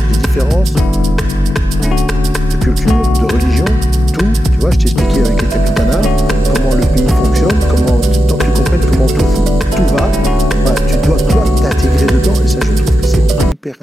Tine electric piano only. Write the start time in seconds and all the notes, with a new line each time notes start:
Already playing: D3 A3 B3 F#4
0.75 D3 G3 B3
0.80 E4
1.80 D3 A3 C#4
1.85 E4
1.91 F#4
2.85 D3 A3 B3
2.90 F#4
4.96 D3 G3 B3
5.01 E4
6.01 D3 A3 C#4
6.06 F#4
7.06 D3 A3 B3
7.11 F#4
8.39 D3 A3 B3 F#4
9.17 D3 G3 B3
9.22 E4
9.72 F#4 A4
9.98 E4 G4
10.13 C#4 E4
10.22 D3 A3 C#4
10.27 F#4
11.27 D3 A3 B3
11.32 F#4
13.38 D3 G3 B3
13.43 E4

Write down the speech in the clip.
des différences de culture, de religion, tout. Tu vois, je t'ai expliqué avec les capitanats comment le pays fonctionne, comment, tu- tant que tu comprennes comment tout, tout va, voilà, tu dois, toi, t'intégrer dedans. Et ça, je trouve que c'est hyper